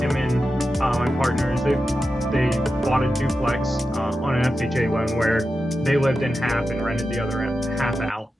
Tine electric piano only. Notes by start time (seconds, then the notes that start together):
Already playing: G3 D4 F#4 A4
1.35 A3 D4
1.40 E4 C5
2.30 A3 D4
2.35 E4 C5
3.90 A3 E4
3.95 G4 D5
4.84 A3 E4
4.90 G4 D5
6.44 C4 G4
6.49 B4 D5
7.40 C4 G4
7.45 B4 D5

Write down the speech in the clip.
Him and uh, my partners they they bought a duplex uh, on an FHA loan where they lived in half and rented the other half out.